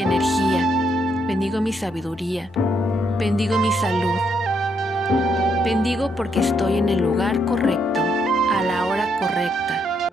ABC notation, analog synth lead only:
X:1
M:4/4
L:1/16
Q:1/4=95
K:Gm
V:1 name="Analog synth lead"
a12 z4 | z6 c'2 b4 g2 g2- | g8- g2 z6 | z2 a2 c'2 b2 a2 g2 g2 f f |]